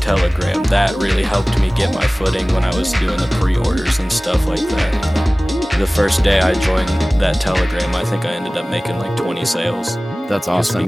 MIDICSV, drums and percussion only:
0, 0, Header, 1, 2, 480
1, 0, Start_track
1, 0, Key_signature, -5, "minor"
1, 0, Tempo, 461538
1, 670, Time_signature, 4, 2, 24, 8
1, 11288, End_track
2, 0, Start_track
2, 0, Title_t, "Drums"
2, 84, Note_on_c, 9, 42, 45
2, 185, Note_on_c, 9, 39, 117
2, 188, Note_off_c, 9, 42, 0
2, 189, Note_on_c, 9, 42, 52
2, 190, Note_on_c, 9, 36, 116
2, 289, Note_off_c, 9, 39, 0
2, 293, Note_off_c, 9, 42, 0
2, 294, Note_off_c, 9, 36, 0
2, 324, Note_on_c, 9, 42, 24
2, 428, Note_off_c, 9, 42, 0
2, 429, Note_on_c, 9, 46, 102
2, 533, Note_off_c, 9, 46, 0
2, 564, Note_on_c, 9, 42, 49
2, 668, Note_off_c, 9, 42, 0
2, 669, Note_on_c, 9, 38, 66
2, 669, Note_on_c, 9, 42, 52
2, 670, Note_on_c, 9, 36, 119
2, 672, Note_on_c, 9, 54, 36
2, 773, Note_off_c, 9, 38, 0
2, 773, Note_off_c, 9, 42, 0
2, 774, Note_off_c, 9, 36, 0
2, 776, Note_off_c, 9, 54, 0
2, 804, Note_on_c, 9, 42, 25
2, 908, Note_off_c, 9, 42, 0
2, 909, Note_on_c, 9, 46, 106
2, 912, Note_on_c, 9, 54, 81
2, 1013, Note_off_c, 9, 46, 0
2, 1016, Note_off_c, 9, 54, 0
2, 1045, Note_on_c, 9, 38, 37
2, 1045, Note_on_c, 9, 42, 47
2, 1048, Note_on_c, 9, 54, 42
2, 1146, Note_on_c, 9, 39, 110
2, 1149, Note_off_c, 9, 38, 0
2, 1149, Note_off_c, 9, 42, 0
2, 1149, Note_on_c, 9, 42, 52
2, 1150, Note_on_c, 9, 36, 107
2, 1152, Note_off_c, 9, 54, 0
2, 1153, Note_on_c, 9, 54, 33
2, 1250, Note_off_c, 9, 39, 0
2, 1253, Note_off_c, 9, 42, 0
2, 1254, Note_off_c, 9, 36, 0
2, 1257, Note_off_c, 9, 54, 0
2, 1285, Note_on_c, 9, 38, 61
2, 1285, Note_on_c, 9, 42, 23
2, 1389, Note_off_c, 9, 38, 0
2, 1389, Note_off_c, 9, 42, 0
2, 1390, Note_on_c, 9, 46, 104
2, 1390, Note_on_c, 9, 76, 67
2, 1393, Note_on_c, 9, 54, 78
2, 1494, Note_off_c, 9, 46, 0
2, 1494, Note_off_c, 9, 76, 0
2, 1497, Note_off_c, 9, 54, 0
2, 1525, Note_on_c, 9, 38, 64
2, 1525, Note_on_c, 9, 42, 48
2, 1528, Note_on_c, 9, 54, 48
2, 1629, Note_off_c, 9, 38, 0
2, 1629, Note_off_c, 9, 42, 0
2, 1630, Note_on_c, 9, 36, 117
2, 1630, Note_on_c, 9, 38, 66
2, 1630, Note_on_c, 9, 42, 52
2, 1632, Note_off_c, 9, 54, 0
2, 1633, Note_on_c, 9, 54, 33
2, 1734, Note_off_c, 9, 36, 0
2, 1734, Note_off_c, 9, 38, 0
2, 1734, Note_off_c, 9, 42, 0
2, 1737, Note_off_c, 9, 54, 0
2, 1765, Note_on_c, 9, 42, 24
2, 1869, Note_off_c, 9, 42, 0
2, 1869, Note_on_c, 9, 46, 104
2, 1872, Note_on_c, 9, 54, 82
2, 1973, Note_off_c, 9, 46, 0
2, 1976, Note_off_c, 9, 54, 0
2, 2005, Note_on_c, 9, 42, 46
2, 2008, Note_on_c, 9, 54, 44
2, 2106, Note_on_c, 9, 39, 114
2, 2109, Note_off_c, 9, 42, 0
2, 2109, Note_on_c, 9, 42, 49
2, 2110, Note_on_c, 9, 36, 114
2, 2112, Note_off_c, 9, 54, 0
2, 2113, Note_on_c, 9, 54, 36
2, 2210, Note_off_c, 9, 39, 0
2, 2213, Note_off_c, 9, 42, 0
2, 2214, Note_off_c, 9, 36, 0
2, 2217, Note_off_c, 9, 54, 0
2, 2244, Note_on_c, 9, 42, 26
2, 2348, Note_off_c, 9, 42, 0
2, 2349, Note_on_c, 9, 46, 99
2, 2353, Note_on_c, 9, 54, 77
2, 2453, Note_off_c, 9, 46, 0
2, 2457, Note_off_c, 9, 54, 0
2, 2485, Note_on_c, 9, 38, 37
2, 2485, Note_on_c, 9, 42, 51
2, 2488, Note_on_c, 9, 54, 44
2, 2589, Note_off_c, 9, 38, 0
2, 2589, Note_off_c, 9, 42, 0
2, 2589, Note_on_c, 9, 38, 66
2, 2589, Note_on_c, 9, 42, 56
2, 2590, Note_on_c, 9, 36, 113
2, 2592, Note_off_c, 9, 54, 0
2, 2593, Note_on_c, 9, 54, 37
2, 2693, Note_off_c, 9, 38, 0
2, 2693, Note_off_c, 9, 42, 0
2, 2694, Note_off_c, 9, 36, 0
2, 2697, Note_off_c, 9, 54, 0
2, 2721, Note_on_c, 9, 39, 33
2, 2725, Note_on_c, 9, 42, 27
2, 2825, Note_off_c, 9, 39, 0
2, 2829, Note_off_c, 9, 42, 0
2, 2830, Note_on_c, 9, 46, 99
2, 2833, Note_on_c, 9, 54, 85
2, 2934, Note_off_c, 9, 46, 0
2, 2937, Note_off_c, 9, 54, 0
2, 2965, Note_on_c, 9, 42, 50
2, 2968, Note_on_c, 9, 54, 44
2, 3066, Note_on_c, 9, 39, 113
2, 3069, Note_off_c, 9, 42, 0
2, 3070, Note_on_c, 9, 36, 110
2, 3070, Note_on_c, 9, 42, 51
2, 3072, Note_off_c, 9, 54, 0
2, 3073, Note_on_c, 9, 54, 35
2, 3170, Note_off_c, 9, 39, 0
2, 3174, Note_off_c, 9, 36, 0
2, 3174, Note_off_c, 9, 42, 0
2, 3177, Note_off_c, 9, 54, 0
2, 3205, Note_on_c, 9, 38, 61
2, 3205, Note_on_c, 9, 42, 26
2, 3205, Note_on_c, 9, 76, 85
2, 3309, Note_off_c, 9, 38, 0
2, 3309, Note_off_c, 9, 42, 0
2, 3309, Note_off_c, 9, 76, 0
2, 3310, Note_on_c, 9, 46, 100
2, 3310, Note_on_c, 9, 76, 69
2, 3313, Note_on_c, 9, 54, 82
2, 3414, Note_off_c, 9, 46, 0
2, 3414, Note_off_c, 9, 76, 0
2, 3417, Note_off_c, 9, 54, 0
2, 3445, Note_on_c, 9, 38, 64
2, 3445, Note_on_c, 9, 42, 55
2, 3448, Note_on_c, 9, 54, 49
2, 3549, Note_off_c, 9, 38, 0
2, 3549, Note_off_c, 9, 42, 0
2, 3550, Note_on_c, 9, 36, 107
2, 3550, Note_on_c, 9, 42, 53
2, 3552, Note_off_c, 9, 54, 0
2, 3553, Note_on_c, 9, 54, 33
2, 3654, Note_off_c, 9, 36, 0
2, 3654, Note_off_c, 9, 42, 0
2, 3657, Note_off_c, 9, 54, 0
2, 3685, Note_on_c, 9, 42, 24
2, 3789, Note_off_c, 9, 42, 0
2, 3790, Note_on_c, 9, 36, 59
2, 3790, Note_on_c, 9, 46, 102
2, 3793, Note_on_c, 9, 54, 79
2, 3894, Note_off_c, 9, 36, 0
2, 3894, Note_off_c, 9, 46, 0
2, 3897, Note_off_c, 9, 54, 0
2, 3925, Note_on_c, 9, 42, 51
2, 3928, Note_on_c, 9, 54, 44
2, 4026, Note_on_c, 9, 39, 118
2, 4029, Note_off_c, 9, 42, 0
2, 4030, Note_on_c, 9, 36, 107
2, 4030, Note_on_c, 9, 42, 50
2, 4032, Note_off_c, 9, 54, 0
2, 4130, Note_off_c, 9, 39, 0
2, 4134, Note_off_c, 9, 36, 0
2, 4134, Note_off_c, 9, 42, 0
2, 4165, Note_on_c, 9, 42, 28
2, 4269, Note_off_c, 9, 42, 0
2, 4270, Note_on_c, 9, 46, 101
2, 4273, Note_on_c, 9, 54, 82
2, 4374, Note_off_c, 9, 46, 0
2, 4377, Note_off_c, 9, 54, 0
2, 4405, Note_on_c, 9, 42, 51
2, 4408, Note_on_c, 9, 54, 47
2, 4509, Note_off_c, 9, 42, 0
2, 4510, Note_on_c, 9, 36, 111
2, 4510, Note_on_c, 9, 38, 60
2, 4510, Note_on_c, 9, 42, 57
2, 4512, Note_off_c, 9, 54, 0
2, 4513, Note_on_c, 9, 54, 39
2, 4614, Note_off_c, 9, 36, 0
2, 4614, Note_off_c, 9, 38, 0
2, 4614, Note_off_c, 9, 42, 0
2, 4617, Note_off_c, 9, 54, 0
2, 4645, Note_on_c, 9, 42, 27
2, 4749, Note_off_c, 9, 42, 0
2, 4750, Note_on_c, 9, 46, 102
2, 4753, Note_on_c, 9, 54, 82
2, 4854, Note_off_c, 9, 46, 0
2, 4857, Note_off_c, 9, 54, 0
2, 4885, Note_on_c, 9, 38, 35
2, 4885, Note_on_c, 9, 42, 54
2, 4889, Note_on_c, 9, 54, 45
2, 4986, Note_on_c, 9, 39, 115
2, 4989, Note_off_c, 9, 38, 0
2, 4989, Note_off_c, 9, 42, 0
2, 4990, Note_on_c, 9, 36, 107
2, 4990, Note_on_c, 9, 42, 55
2, 4993, Note_off_c, 9, 54, 0
2, 4993, Note_on_c, 9, 54, 35
2, 5090, Note_off_c, 9, 39, 0
2, 5094, Note_off_c, 9, 36, 0
2, 5094, Note_off_c, 9, 42, 0
2, 5097, Note_off_c, 9, 54, 0
2, 5125, Note_on_c, 9, 38, 58
2, 5125, Note_on_c, 9, 42, 27
2, 5229, Note_off_c, 9, 38, 0
2, 5229, Note_off_c, 9, 42, 0
2, 5230, Note_on_c, 9, 46, 99
2, 5230, Note_on_c, 9, 76, 68
2, 5233, Note_on_c, 9, 54, 78
2, 5334, Note_off_c, 9, 46, 0
2, 5334, Note_off_c, 9, 76, 0
2, 5337, Note_off_c, 9, 54, 0
2, 5365, Note_on_c, 9, 38, 60
2, 5365, Note_on_c, 9, 42, 56
2, 5368, Note_on_c, 9, 54, 48
2, 5469, Note_off_c, 9, 38, 0
2, 5469, Note_off_c, 9, 42, 0
2, 5470, Note_on_c, 9, 36, 110
2, 5470, Note_on_c, 9, 38, 59
2, 5470, Note_on_c, 9, 42, 52
2, 5472, Note_off_c, 9, 54, 0
2, 5473, Note_on_c, 9, 54, 35
2, 5574, Note_off_c, 9, 36, 0
2, 5574, Note_off_c, 9, 38, 0
2, 5574, Note_off_c, 9, 42, 0
2, 5577, Note_off_c, 9, 54, 0
2, 5605, Note_on_c, 9, 42, 27
2, 5709, Note_off_c, 9, 42, 0
2, 5710, Note_on_c, 9, 46, 95
2, 5713, Note_on_c, 9, 54, 80
2, 5814, Note_off_c, 9, 46, 0
2, 5817, Note_off_c, 9, 54, 0
2, 5845, Note_on_c, 9, 42, 54
2, 5848, Note_on_c, 9, 54, 45
2, 5946, Note_on_c, 9, 39, 118
2, 5949, Note_off_c, 9, 42, 0
2, 5950, Note_on_c, 9, 36, 107
2, 5950, Note_on_c, 9, 42, 58
2, 5952, Note_off_c, 9, 54, 0
2, 5953, Note_on_c, 9, 54, 36
2, 6050, Note_off_c, 9, 39, 0
2, 6054, Note_off_c, 9, 36, 0
2, 6054, Note_off_c, 9, 42, 0
2, 6057, Note_off_c, 9, 54, 0
2, 6085, Note_on_c, 9, 42, 28
2, 6189, Note_off_c, 9, 42, 0
2, 6189, Note_on_c, 9, 46, 103
2, 6193, Note_on_c, 9, 54, 84
2, 6293, Note_off_c, 9, 46, 0
2, 6297, Note_off_c, 9, 54, 0
2, 6325, Note_on_c, 9, 38, 35
2, 6325, Note_on_c, 9, 42, 52
2, 6328, Note_on_c, 9, 54, 46
2, 6429, Note_off_c, 9, 38, 0
2, 6429, Note_off_c, 9, 42, 0
2, 6429, Note_on_c, 9, 38, 61
2, 6429, Note_on_c, 9, 42, 58
2, 6430, Note_on_c, 9, 36, 112
2, 6432, Note_off_c, 9, 54, 0
2, 6433, Note_on_c, 9, 54, 35
2, 6533, Note_off_c, 9, 38, 0
2, 6533, Note_off_c, 9, 42, 0
2, 6534, Note_off_c, 9, 36, 0
2, 6537, Note_off_c, 9, 54, 0
2, 6561, Note_on_c, 9, 39, 37
2, 6565, Note_on_c, 9, 42, 27
2, 6665, Note_off_c, 9, 39, 0
2, 6669, Note_off_c, 9, 42, 0
2, 6670, Note_on_c, 9, 46, 99
2, 6673, Note_on_c, 9, 54, 84
2, 6774, Note_off_c, 9, 46, 0
2, 6777, Note_off_c, 9, 54, 0
2, 6805, Note_on_c, 9, 38, 35
2, 6805, Note_on_c, 9, 42, 55
2, 6808, Note_on_c, 9, 54, 45
2, 6906, Note_on_c, 9, 39, 115
2, 6909, Note_off_c, 9, 38, 0
2, 6909, Note_off_c, 9, 42, 0
2, 6910, Note_on_c, 9, 36, 107
2, 6910, Note_on_c, 9, 42, 58
2, 6912, Note_off_c, 9, 54, 0
2, 6913, Note_on_c, 9, 54, 36
2, 7010, Note_off_c, 9, 39, 0
2, 7014, Note_off_c, 9, 36, 0
2, 7014, Note_off_c, 9, 42, 0
2, 7017, Note_off_c, 9, 54, 0
2, 7045, Note_on_c, 9, 38, 55
2, 7045, Note_on_c, 9, 42, 27
2, 7045, Note_on_c, 9, 76, 76
2, 7149, Note_off_c, 9, 38, 0
2, 7149, Note_off_c, 9, 42, 0
2, 7149, Note_off_c, 9, 76, 0
2, 7149, Note_on_c, 9, 46, 99
2, 7149, Note_on_c, 9, 76, 63
2, 7152, Note_on_c, 9, 54, 81
2, 7253, Note_off_c, 9, 46, 0
2, 7253, Note_off_c, 9, 76, 0
2, 7256, Note_off_c, 9, 54, 0
2, 7284, Note_on_c, 9, 38, 57
2, 7284, Note_on_c, 9, 42, 60
2, 7287, Note_on_c, 9, 54, 48
2, 7388, Note_off_c, 9, 38, 0
2, 7388, Note_off_c, 9, 42, 0
2, 7389, Note_on_c, 9, 42, 54
2, 7390, Note_on_c, 9, 36, 119
2, 7391, Note_off_c, 9, 54, 0
2, 7392, Note_on_c, 9, 54, 35
2, 7493, Note_off_c, 9, 42, 0
2, 7494, Note_off_c, 9, 36, 0
2, 7496, Note_off_c, 9, 54, 0
2, 7524, Note_on_c, 9, 42, 27
2, 7628, Note_off_c, 9, 42, 0
2, 7629, Note_on_c, 9, 36, 60
2, 7629, Note_on_c, 9, 46, 105
2, 7633, Note_on_c, 9, 54, 80
2, 7733, Note_off_c, 9, 36, 0
2, 7733, Note_off_c, 9, 46, 0
2, 7737, Note_off_c, 9, 54, 0
2, 7765, Note_on_c, 9, 42, 53
2, 7768, Note_on_c, 9, 54, 46
2, 7866, Note_on_c, 9, 39, 121
2, 7869, Note_off_c, 9, 42, 0
2, 7869, Note_on_c, 9, 36, 109
2, 7869, Note_on_c, 9, 42, 59
2, 7872, Note_off_c, 9, 54, 0
2, 7873, Note_on_c, 9, 54, 36
2, 7970, Note_off_c, 9, 39, 0
2, 7973, Note_off_c, 9, 36, 0
2, 7973, Note_off_c, 9, 42, 0
2, 7977, Note_off_c, 9, 54, 0
2, 8005, Note_on_c, 9, 42, 29
2, 8109, Note_off_c, 9, 42, 0
2, 8109, Note_on_c, 9, 46, 109
2, 8112, Note_on_c, 9, 54, 82
2, 8213, Note_off_c, 9, 46, 0
2, 8216, Note_off_c, 9, 54, 0
2, 8245, Note_on_c, 9, 42, 55
2, 8248, Note_on_c, 9, 54, 46
2, 8349, Note_off_c, 9, 42, 0
2, 8349, Note_on_c, 9, 37, 62
2, 8352, Note_off_c, 9, 54, 0
2, 8453, Note_off_c, 9, 37, 0
2, 8593, Note_on_c, 9, 54, 71
2, 8697, Note_off_c, 9, 54, 0
2, 8728, Note_on_c, 9, 54, 41
2, 8829, Note_on_c, 9, 37, 37
2, 8832, Note_off_c, 9, 54, 0
2, 8933, Note_off_c, 9, 37, 0
2, 9073, Note_on_c, 9, 54, 73
2, 9177, Note_off_c, 9, 54, 0
2, 9205, Note_on_c, 9, 37, 57
2, 9309, Note_off_c, 9, 37, 0
2, 9550, Note_on_c, 9, 37, 38
2, 9553, Note_on_c, 9, 54, 74
2, 9654, Note_off_c, 9, 37, 0
2, 9657, Note_off_c, 9, 54, 0
2, 9688, Note_on_c, 9, 54, 42
2, 9792, Note_off_c, 9, 54, 0
2, 9793, Note_on_c, 9, 54, 34
2, 9897, Note_off_c, 9, 54, 0
2, 9925, Note_on_c, 9, 37, 59
2, 10029, Note_off_c, 9, 37, 0
2, 10033, Note_on_c, 9, 54, 75
2, 10137, Note_off_c, 9, 54, 0
2, 10168, Note_on_c, 9, 54, 41
2, 10270, Note_on_c, 9, 37, 62
2, 10272, Note_off_c, 9, 54, 0
2, 10273, Note_on_c, 9, 54, 32
2, 10374, Note_off_c, 9, 37, 0
2, 10377, Note_off_c, 9, 54, 0
2, 10513, Note_on_c, 9, 54, 75
2, 10617, Note_off_c, 9, 54, 0
2, 10649, Note_on_c, 9, 54, 39
2, 10750, Note_on_c, 9, 37, 39
2, 10753, Note_off_c, 9, 54, 0
2, 10754, Note_on_c, 9, 54, 30
2, 10854, Note_off_c, 9, 37, 0
2, 10858, Note_off_c, 9, 54, 0
2, 10993, Note_on_c, 9, 54, 67
2, 11097, Note_off_c, 9, 54, 0
2, 11126, Note_on_c, 9, 37, 58
2, 11129, Note_on_c, 9, 54, 41
2, 11230, Note_off_c, 9, 37, 0
2, 11233, Note_off_c, 9, 54, 0
2, 11233, Note_on_c, 9, 54, 29
2, 11288, Note_off_c, 9, 54, 0
2, 11288, End_track
0, 0, End_of_file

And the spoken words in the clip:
telegram. That really helped me get my footing when I was doing the pre-orders and stuff like that. You know, the first day I joined that telegram, I think I ended up making like twenty sales. That's awesome.